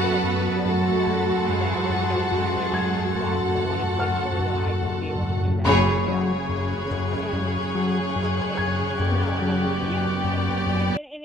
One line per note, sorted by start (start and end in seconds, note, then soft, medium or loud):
0.00 2.28 F#2 medium
0.00 0.66 B3 medium
0.00 0.62 F#4 medium
0.00 0.62 A4 medium
0.00 0.63 B4 medium
0.00 0.62 F#5 medium
0.00 3.04 B5 soft
0.00 5.21 A6 soft
0.05 0.11 F#2 soft
0.12 0.18 F#2 soft
0.19 0.26 F#2 soft
0.24 0.49 F#2 medium
0.24 0.33 F#2 soft
0.34 0.41 F#2 soft
0.42 0.48 F#2 soft
0.57 0.64 F#2 soft
0.65 0.71 F#2 soft
0.65 0.91 F#2 medium
0.65 1.49 A3 medium
0.65 3.12 F#4 medium
0.65 1.49 A4 medium
0.65 3.12 A4 medium
0.65 3.12 F#5 medium
0.65 3.04 C6 soft
0.73 0.79 F#2 soft
0.87 0.93 F#2 soft
0.94 1.00 F#2 soft
1.01 1.07 F#2 soft
1.07 1.32 F#2 medium
1.07 1.15 F#2 soft
1.16 1.22 F#2 soft
1.23 1.30 F#2 soft
1.31 1.37 F#2 soft
1.38 1.45 F#2 soft
1.46 1.52 F#2 soft
1.46 1.74 F#2 medium
1.46 2.31 G#3 medium
1.46 2.30 G#4 medium
1.53 1.59 F#2 soft
1.61 1.67 F#2 soft
1.68 1.74 F#2 soft
1.76 1.82 F#2 soft
1.83 1.90 F#2 soft
1.90 2.15 F#2 medium
1.90 1.98 F#2 soft
1.99 2.05 F#2 medium
2.06 2.12 F#2 medium
2.14 2.19 F#2 medium
2.20 2.27 F#2 medium
2.28 2.35 F#2 medium
2.28 2.57 F#2 medium
2.28 5.42 F#2 medium
2.28 3.14 G#3 medium
2.28 3.14 G#4 medium
2.37 2.43 F#2 soft
2.44 2.50 F#2 soft
2.52 2.57 F#2 soft
2.59 2.65 F#2 medium
2.66 2.72 F#2 medium
2.73 2.98 F#2 medium
2.73 2.81 F#2 medium
2.73 5.20 G#6 soft
2.82 2.88 F#2 medium
2.89 2.95 F#2 medium
2.96 3.03 F#2 medium
3.04 3.10 F#2 medium
3.04 4.38 C6 soft
3.11 3.18 F#2 medium
3.11 4.82 A4 medium
3.15 3.41 F#2 medium
3.15 4.82 A3 medium
3.15 5.42 F#4 medium
3.15 5.42 A4 medium
3.15 5.42 F#5 medium
3.19 3.25 F#2 medium
3.26 3.33 F#2 medium
3.34 3.40 F#2 medium
3.41 3.48 F#2 medium
3.49 3.55 F#2 medium
3.56 3.63 F#2 medium
3.56 3.83 F#2 medium
3.64 3.70 F#2 medium
3.71 3.77 F#2 medium
3.78 3.85 F#2 medium
3.86 3.93 F#2 medium
3.94 4.01 F#2 medium
3.99 4.24 F#2 medium
3.99 4.08 F#2 medium
3.99 5.62 F#5 soft
3.99 5.62 F6 medium
4.09 4.16 F#2 medium
4.17 4.23 F#2 medium
4.24 4.30 F#2 medium
4.32 4.38 F#2 medium
4.39 4.45 F#2 medium
4.39 4.66 F#2 medium
4.46 4.53 F#2 medium
4.54 4.61 F#2 medium
4.62 4.69 F#2 medium
4.70 4.76 F#2 medium
4.77 4.84 F#2 medium
4.82 5.07 F#2 medium
4.82 4.91 F#2 medium
4.93 4.99 F#2 medium
5.00 5.07 F#2 medium
5.08 5.14 F#2 medium
5.15 5.22 F#2 medium
5.23 5.28 F#2 medium
5.23 5.49 F#2 medium
5.29 5.35 F#2 medium
5.37 5.43 F#2 medium
5.44 5.51 F#2 medium
5.52 5.59 F#2 medium
5.65 8.95 F#1 medium
5.65 5.91 F#2 loud
5.65 6.87 F#2 medium
5.65 8.95 F#2 medium
5.65 9.79 C#3 medium
5.65 8.95 G#4 medium
5.65 8.95 C#5 medium
5.65 8.11 B5 medium
5.65 10.97 C#6 medium
5.65 10.21 G#6 soft
6.08 6.33 F#3 medium
6.49 6.74 F#2 medium
6.49 10.97 F#6 soft
6.91 7.16 F#2 loud
7.33 7.58 F#2 medium
7.75 8.00 F#3 medium
8.16 8.41 F#2 loud
8.57 8.83 F#2 medium
8.57 10.97 G#6 medium
9.00 10.97 F#1 medium
9.00 10.20 F#2 medium
9.00 9.24 F#2 loud
9.00 10.97 F#2 medium
9.00 10.97 G4 medium
9.00 10.97 D5 medium
9.41 9.66 F#3 medium
9.82 10.07 F#2 medium
9.82 10.97 B3 medium
10.24 10.49 F#2 medium
10.66 10.91 F#2 medium